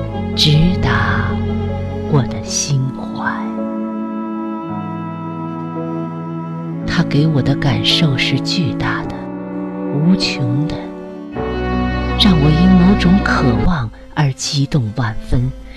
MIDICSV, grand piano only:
0, 0, Header, 1, 2, 480
1, 0, Start_track
1, 0, Tempo, 782269
1, 75, Time_signature, 6, 3, 24, 8
1, 1515, Tempo, 737101
1, 2955, Tempo, 715990
1, 5355, Tempo, 772201
1, 7275, Tempo, 737101
1, 8778, End_track
2, 0, Start_track
2, 0, Title_t, "Grand piano"
2, 0, Program_c, 0, 0
2, 0, Control_c, 0, 64, 127
2, 0, Note_on_c, 0, 52, 37
2, 0, Note_on_c, 0, 57, 30
2, 0, Note_on_c, 0, 64, 29
2, 0, Note_on_c, 0, 73, 31
2, 67, Note_off_c, 0, 64, 0
2, 69, Note_off_c, 0, 73, 0
2, 83, Note_on_c, 0, 42, 34
2, 87, Control_c, 0, 64, 0
2, 91, Note_off_c, 0, 57, 0
2, 93, Note_off_c, 0, 52, 0
2, 197, Control_c, 0, 64, 127
2, 201, Note_on_c, 0, 57, 28
2, 328, Note_on_c, 0, 68, 25
2, 328, Note_on_c, 0, 73, 30
2, 390, Note_off_c, 0, 57, 0
2, 430, Note_off_c, 0, 68, 0
2, 430, Note_off_c, 0, 73, 0
2, 440, Note_on_c, 0, 49, 26
2, 554, Note_on_c, 0, 57, 25
2, 628, Note_off_c, 0, 49, 0
2, 674, Note_on_c, 0, 68, 27
2, 675, Note_on_c, 0, 73, 30
2, 744, Note_off_c, 0, 57, 0
2, 781, Note_off_c, 0, 68, 0
2, 782, Note_off_c, 0, 73, 0
2, 796, Note_on_c, 0, 49, 29
2, 914, Note_on_c, 0, 57, 31
2, 987, Note_off_c, 0, 49, 0
2, 1034, Note_on_c, 0, 68, 26
2, 1037, Note_on_c, 0, 73, 30
2, 1107, Note_off_c, 0, 57, 0
2, 1143, Note_off_c, 0, 68, 0
2, 1145, Note_off_c, 0, 73, 0
2, 1153, Note_on_c, 0, 49, 30
2, 1276, Note_on_c, 0, 57, 25
2, 1348, Note_off_c, 0, 49, 0
2, 1399, Note_on_c, 0, 68, 25
2, 1400, Note_on_c, 0, 73, 27
2, 1467, Note_off_c, 0, 57, 0
2, 1494, Note_off_c, 0, 42, 0
2, 1504, Note_off_c, 0, 68, 0
2, 1504, Note_off_c, 0, 73, 0
2, 1513, Note_on_c, 0, 42, 32
2, 1528, Control_c, 0, 64, 0
2, 1653, Control_c, 0, 64, 127
2, 2235, Note_on_c, 0, 64, 30
2, 2236, Note_on_c, 0, 73, 30
2, 2927, Note_off_c, 0, 64, 0
2, 2928, Note_off_c, 0, 73, 0
2, 2929, Note_off_c, 0, 42, 0
2, 2957, Note_on_c, 0, 44, 41
2, 2969, Control_c, 0, 64, 0
2, 3073, Control_c, 0, 64, 127
2, 3674, Note_on_c, 0, 64, 35
2, 3678, Note_on_c, 0, 71, 35
2, 4360, Note_off_c, 0, 64, 0
2, 4362, Note_off_c, 0, 44, 0
2, 4362, Note_off_c, 0, 71, 0
2, 4389, Note_on_c, 0, 45, 45
2, 4401, Control_c, 0, 64, 0
2, 4514, Control_c, 0, 64, 127
2, 5115, Note_on_c, 0, 64, 36
2, 5115, Note_on_c, 0, 69, 38
2, 5806, Note_off_c, 0, 45, 0
2, 5810, Note_off_c, 0, 64, 0
2, 5810, Note_off_c, 0, 69, 0
2, 5833, Note_on_c, 0, 35, 41
2, 5845, Control_c, 0, 64, 0
2, 5948, Control_c, 0, 64, 127
2, 6564, Note_on_c, 0, 62, 27
2, 6567, Note_on_c, 0, 66, 33
2, 7250, Note_off_c, 0, 35, 0
2, 7251, Note_off_c, 0, 62, 0
2, 7252, Note_off_c, 0, 66, 0
2, 7280, Note_on_c, 0, 35, 65
2, 7287, Control_c, 0, 64, 0
2, 7396, Control_c, 0, 64, 127
2, 7520, Note_on_c, 0, 42, 48
2, 7761, Note_on_c, 0, 59, 49
2, 7908, Note_off_c, 0, 42, 0
2, 8004, Note_on_c, 0, 62, 54
2, 8148, Note_off_c, 0, 59, 0
2, 8243, Note_on_c, 0, 66, 56
2, 8385, Note_off_c, 0, 62, 0
2, 8478, Note_on_c, 0, 62, 48
2, 8620, Note_off_c, 0, 66, 0
2, 8692, Note_off_c, 0, 35, 0
2, 8715, Note_off_c, 0, 62, 0
2, 8715, Note_on_c, 0, 44, 66
2, 8726, Control_c, 0, 64, 0
2, 8778, Note_off_c, 0, 44, 0
2, 8778, End_track
0, 0, End_of_file